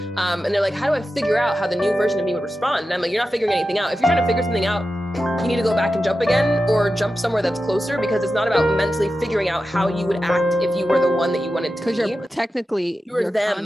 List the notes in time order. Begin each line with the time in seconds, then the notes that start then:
Already playing: G2 B4
0.68 D3
1.22 D5
1.79 B3 G4 D5
3.48 G5
4.04 F2 F5
5.17 C4 G4 E5 A5
5.23 C6 G6
5.71 E5
6.27 A#1 D5
7.43 C4 A4
7.98 C5
8.54 D#2 A#4
9.74 F3
10.29 C5
10.90 C4 G4 C5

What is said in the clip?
um, and they're like how do i figure out how the new version of me would respond and i'm like you're not figuring anything out if you're trying to figure something out you need to go back and jump again or jump somewhere that's closer because it's not about mentally figuring out how you would act if you were the one that you wanted to be. Because you're technically you your them.